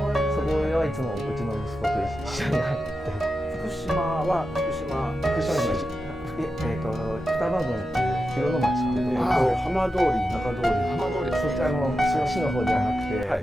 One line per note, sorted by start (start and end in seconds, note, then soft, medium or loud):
0.00 0.79 C#2 medium
0.00 1.16 C#3 medium
0.00 0.47 G#3 medium
0.00 0.14 C#4 medium
0.00 1.49 F4 medium
0.00 0.14 G#4 medium
0.00 2.52 G#4 medium
0.00 0.15 D#5 medium
0.14 2.18 C#4 medium
0.14 0.48 G#4 medium
0.14 1.81 C#5 medium
0.48 1.83 G#3 medium
0.48 0.67 A#4 medium
0.83 1.14 G#1 medium
1.03 1.48 G#4 medium
1.16 2.48 C#2 medium
1.16 2.52 C#3 medium
1.51 2.60 F4 soft
1.84 2.60 G#3 medium
1.84 2.48 F5 medium
2.19 2.85 C#4 medium
2.52 3.50 D#2 loud
2.52 3.88 D#3 medium
2.52 5.23 F#4 medium
2.52 2.85 C#5 medium
2.52 3.19 D#5 medium
2.86 4.87 A#3 medium
3.05 3.37 D#5 medium
3.20 4.55 F#3 medium
3.20 3.90 D#5 medium
3.54 3.85 A#1 medium
3.54 3.72 D#5 medium
3.87 4.85 D#2 medium
3.87 5.22 D#3 medium
3.87 4.54 C#5 medium
4.21 6.91 C#4 soft
4.55 5.89 F#3 medium
4.55 5.25 C#5 medium
4.55 4.73 C#5 medium
4.88 5.21 C#2 medium
4.88 5.55 A#3 medium
4.88 5.07 A#4 medium
5.23 6.21 D#2 loud
5.23 6.57 D#3 medium
5.23 7.95 F#4 medium
5.23 5.57 G#4 medium
5.23 5.58 D#5 medium
5.56 7.58 A#3 medium
5.56 5.89 A#4 medium
5.56 7.32 C#5 medium
5.89 7.26 F#3 medium
5.89 6.08 A#4 medium
6.25 6.56 A#1 medium
6.42 6.89 C#5 medium
6.58 7.90 D#2 medium
6.58 7.94 D#3 medium
6.93 8.01 C#4 medium
7.26 8.61 F#3 medium
7.26 7.96 D#5 medium
7.59 8.01 A#3 medium
7.94 8.92 B1 medium
7.94 9.29 B2 medium
7.94 10.64 F#4 medium
7.94 8.26 C#5 medium
7.94 8.58 F#5 medium
8.28 10.29 B3 medium
8.46 8.78 D#5 medium
8.61 9.96 F#3 medium
8.61 9.32 G#5 medium
8.96 9.27 F#1 medium
8.96 9.13 D#5 medium
9.29 10.27 B1 medium
9.29 9.97 F#5 medium
9.63 12.33 D#4 soft
9.97 11.32 F#3 medium
9.97 10.14 B4 medium
9.97 10.61 F#5 medium
10.29 10.62 A#1 medium
10.29 10.98 B3 medium
10.29 10.48 A#4 medium
10.64 11.62 B1 medium
10.64 12.00 B2 medium
10.64 13.23 F#4 medium
10.64 10.96 G#4 medium
10.64 11.33 F5 medium
10.98 13.00 B3 medium
10.98 11.30 G#4 medium
11.31 12.66 F#3 medium
11.31 11.49 A#4 medium
11.31 12.02 D#5 medium
11.65 11.96 F#1 medium
11.85 12.30 G#4 medium
11.99 13.23 B1 medium
11.99 13.23 B2 medium
11.99 12.63 F#5 loud
12.35 13.23 D#4 medium
12.67 13.23 F#3 medium
12.67 13.23 F#5 medium
13.01 13.23 B3 medium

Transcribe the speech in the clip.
そこではいつもうちの息子と一緒に入って。福島は福島。福島県のひええー、と双葉郡っていう広野町っていうとこえろっと浜通り中通り。浜通りそっちあのその市の方ではなくて、はい。